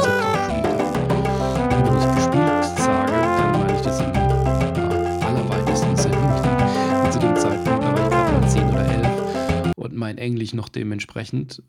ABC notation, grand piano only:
X:1
M:4/4
L:1/8
Q:1/4=197
K:C
V:1 name="Grand piano"
[G,Gg]2 [B,Bd]2 [G,Gg] [B,Bd]2 [G,Gg] | z [Cce]2 [G,Gg]2 [Cce]2 [F,Ff] | [F,Ff]2 [A,Ac]2 [A,Ac] [A,Ac]2 [G,Gg]- | [G,Gg] [Cce]2 [G,Gg]2 [Cce]2 [F,Ff] |
[F,Ff]2 [A,Ac]2 [A,Ac] [A,Ac]2 [G,Gg]- | [G,Gg] [Cce]2 [G,Gg]2 [Cce]2 [F,Ff] | [F,Ff]2 [A,Ac]2 [A,Ac] [A,Ac]2 [G,Gg]- | [G,Gg] [Cce]2 [G,Gg]2 [Cce]2 [F,Ff] |]